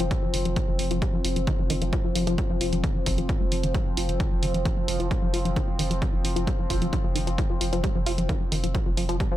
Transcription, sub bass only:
0.00 0.11 F1 medium
0.34 0.45 F1 medium
0.46 0.56 F1 medium
0.68 0.79 F1 medium
0.79 0.90 F1 medium
0.91 1.02 F1 medium
1.25 1.36 F1 loud
1.36 1.47 F1 medium
1.59 1.69 F1 medium
1.70 1.81 F1 loud
1.82 1.93 F1 medium
2.16 2.27 F1 loud
2.27 2.38 F1 medium
2.50 2.60 F1 medium
2.61 2.72 F1 medium
2.73 2.83 F1 medium
3.06 3.18 F1 loud
3.18 3.29 F1 medium
3.41 3.51 F1 medium
3.52 3.63 F1 loud
3.64 3.74 F1 medium
3.97 4.08 F1 loud
4.09 4.20 F1 medium
4.32 4.42 F1 medium
4.43 4.54 F1 medium
4.55 4.65 F1 medium
4.88 4.99 F1 loud
5.00 5.11 F1 medium
5.23 5.33 F1 medium
5.34 5.45 F1 medium
5.45 5.56 F1 medium
5.79 5.90 F1 loud
5.91 6.02 F1 medium
6.14 6.24 F1 medium
6.25 6.36 F1 loud
6.36 6.47 F1 medium
6.70 6.81 F1 loud
6.82 6.93 F1 medium
7.05 7.15 F1 medium
7.16 7.27 F1 loud
7.27 7.38 F1 medium
7.61 7.72 F1 loud
7.73 7.84 F1 medium
7.95 8.06 F1 medium
8.07 8.18 F1 loud
8.18 8.29 F1 medium
8.52 8.63 F1 loud
8.64 8.75 F1 medium
8.87 8.97 F1 medium
8.98 9.09 F1 medium
9.09 9.20 F1 medium

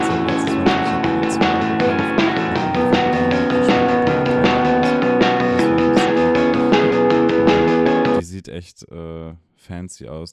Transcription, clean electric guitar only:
0.00 1.02 E3 medium
0.00 0.28 C#4 medium
0.00 0.66 F#4 medium
0.09 0.46 A3 soft
0.28 1.79 C#4 medium
0.47 0.84 A3 soft
0.66 1.41 F#4 medium
0.85 1.21 A3 soft
1.03 2.55 E3 medium
1.22 1.59 A3 medium
1.41 2.18 F#4 medium
1.61 1.98 A3 medium
1.80 1.89 B3 medium
1.89 2.59 C#4 soft
1.99 2.36 A3 soft
2.18 2.27 E4 medium
2.27 2.60 F#4 medium
2.38 2.60 A3 medium
2.56 4.06 D#3 medium
2.75 3.13 B3 medium
2.94 3.68 F#4 medium
3.13 3.50 B3 medium
3.32 4.83 C#4 medium
3.51 3.88 B3 medium
3.69 4.44 F#4 medium
3.89 4.25 B3 medium
4.07 5.58 D#3 medium
4.26 4.64 B3 medium
4.45 5.19 F#4 medium
4.64 5.02 B3 soft
4.83 5.80 C#4 medium
5.02 5.39 B3 soft
5.21 5.62 F#4 medium
5.40 5.77 B3 medium
5.59 7.10 E3 medium
5.77 6.15 B3 medium
5.97 6.07 F#4 medium
6.07 6.72 G#4 soft
6.16 6.53 B3 medium
6.35 7.85 C#4 medium
6.54 6.90 B3 soft
6.73 7.47 G#4 medium
6.91 7.28 B3 medium
7.11 8.21 E3 medium
7.30 7.66 B3 soft
7.49 8.21 G#4 medium
7.68 8.04 B3 medium
7.86 8.21 C#4 medium
8.05 8.21 B3 soft

